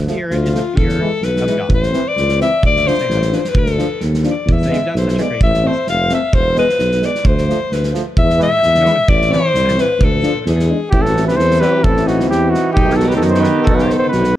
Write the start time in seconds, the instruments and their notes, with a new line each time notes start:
0.07 trombone F3, euphonium A3, snare
0.30 tuba D2, alto saxophone F4, snare
0.45 snare
0.53 trombone F3, euphonium A3, snare
0.76 tuba E2, alto saxophone A4, kick
0.89 snare
1.00 trombone E3, euphonium G#3
1.22 tuba B1, alto saxophone B4, snare
1.37 snare
1.46 trombone E3, euphonium G#3, snare
1.68 tuba A1, kick
1.74 alto saxophone C5
1.83 snare
1.91 trombone E3, euphonium C4, snare
2.08 alto saxophone D5
2.17 tuba C#2, snare
2.29 snare
2.38 trombone E3, euphonium C4, snare
2.42 alto saxophone E5
2.63 tuba D2, alto saxophone D5, kick
2.77 snare
2.85 trombone F3, euphonium D4, alto saxophone C5, snare
2.98 snare
3.09 tuba A1, snare
3.22 snare
3.30 trombone F3, euphonium D4, snare
3.35 alto saxophone B4
3.40 alto saxophone C5
3.45 snare
3.49 alto saxophone B4
3.55 tuba D2, alto saxophone A4, kick
3.66 snare
3.76 trombone F3, euphonium D4, snare
4.01 tuba D#2, snare
4.14 snare
4.23 trombone F3, euphonium D4, snare
4.30 alto saxophone D5
4.45 tuba E2, kick
4.52 alto saxophone E5
4.62 snare
4.68 trombone G#3, euphonium B3
4.73 snare
4.95 tuba B1, alto saxophone C5, snare
5.08 snare
5.16 trombone G#3, euphonium B3, snare
5.22 alto saxophone D5
5.41 tuba A1, alto saxophone E5, kick
5.54 snare
5.63 trombone A3, euphonium C4
5.67 alto saxophone C5
5.87 tuba F1, alto saxophone F5, snare
6.09 trombone A3, euphonium C4, snare
6.15 alto saxophone E5
6.33 tuba E1, alto saxophone C5, kick
6.55 trombone G#3, euphonium B3, alto saxophone B4, snare
6.69 snare
6.79 tuba B1, snare
6.92 snare
7.01 trombone G#3, euphonium B3, snare
7.05 alto saxophone D5
7.15 snare
7.24 tuba D2, alto saxophone C5, kick
7.38 snare
7.48 trombone F3, euphonium A3, snare
7.72 tuba D2, alto saxophone B4, snare
7.84 snare
7.93 trombone F3, euphonium A3, snare
8.17 tuba E2, alto saxophone E5, kick
8.30 snare
8.38 trombone E3, euphonium G#3, snare
8.43 alto saxophone E5
8.63 tuba E2, snare
8.75 snare
8.84 trombone E3, euphonium G#3, snare
9.08 tuba A1, alto saxophone D5, kick
9.22 snare
9.29 trombone E3, euphonium C4, alto saxophone C5
9.33 snare
9.53 tuba C2, snare
9.68 snare
9.75 trombone E3, euphonium C4, snare
9.81 alto saxophone B4
9.99 tuba D2, kick
10.04 alto saxophone A4
10.21 trombone F3, euphonium D4, snare
10.41 alto saxophone A4
10.46 tuba E2, alto saxophone G#4, snare
10.60 snare
10.68 trombone G#3, euphonium D4
10.90 tuba A1, trombone E3, euphonium C4, alto saxophone E4, flugelhorn G4, kick
11.02 flugelhorn A4
11.06 alto saxophone F#4, snare
11.17 snare
11.27 alto saxophone G4, flugelhorn B4, snare
11.36 tuba E2, alto saxophone A4, flugelhorn C5, snare
11.51 snare
11.60 alto saxophone G4, flugelhorn B4, snare
11.83 tuba A1, alto saxophone E4, flugelhorn A4, kick
11.97 snare
12.06 alto saxophone D#4, flugelhorn F#4, snare
12.20 snare
12.29 tuba E2, alto saxophone E4, flugelhorn G4, snare
12.50 alto saxophone D#4, flugelhorn F#4
12.54 snare
12.73 tuba B1, trombone D#3, euphonium B3, alto saxophone D#4, flugelhorn G4, kick
12.90 snare
12.96 alto saxophone F#4, flugelhorn A4, snare
13.08 alto saxophone G4, flugelhorn B4, snare
13.17 flugelhorn A4
13.21 tuba F#2, alto saxophone F#4, snare
13.28 flugelhorn C5
13.35 alto saxophone A4, snare
13.40 flugelhorn B4, snare
13.47 alto saxophone G4
13.64 alto saxophone F#4, flugelhorn A4, kick
13.68 tuba B1
13.76 flugelhorn B4, snare
13.81 alto saxophone G4, flugelhorn C5
13.90 alto saxophone A4, snare
13.95 alto saxophone A4, flugelhorn C5
14.02 alto saxophone A4
14.08 flugelhorn B4, snare
14.13 tuba B1, alto saxophone F#4
14.24 snare